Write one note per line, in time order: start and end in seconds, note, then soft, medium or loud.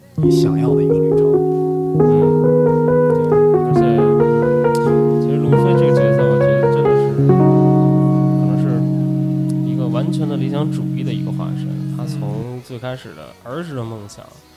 0.18 1.93 D#3 medium
0.23 1.96 C#4 medium
0.23 0.43 F4 loud
0.28 1.99 F#4 medium
0.45 0.65 F#4 medium
0.67 0.87 G#4 medium
0.89 1.09 A#4 medium
1.11 1.31 G#4 medium
1.33 1.96 F#4 medium
1.95 3.70 D#3 medium
2.00 3.73 B3 medium
2.00 2.20 G#4 loud
2.05 3.75 G#4 medium
2.22 2.42 A#4 medium
2.44 2.64 B4 medium
2.66 2.86 A#4 medium
2.88 3.08 B4 medium
3.10 3.30 A#4 medium
3.32 3.52 G#4 medium
3.54 3.74 F#4 medium
3.71 4.81 D3 medium
3.76 4.84 A#3 medium
3.76 3.96 F4 loud
3.81 4.87 F4 medium
3.98 4.18 G#4 medium
4.20 4.40 A#4 medium
4.42 4.62 B4 medium
4.64 4.84 A#4 medium
4.84 5.51 D3 soft
4.84 5.53 A#3 soft
4.84 5.49 G#4 medium
4.89 5.54 F4 medium
5.47 7.17 C#3 medium
5.52 7.26 G#3 medium
5.52 5.72 A#4 medium
5.58 7.28 F4 medium
5.75 5.95 B4 medium
5.97 6.17 C#5 medium
6.19 6.39 B4 medium
6.41 6.61 C#5 medium
6.63 6.83 A#4 medium
6.85 7.05 G#4 medium
7.18 10.85 C#3 medium
7.29 10.96 F#3 medium
7.29 8.57 F#4 medium
7.40 11.06 D#4 medium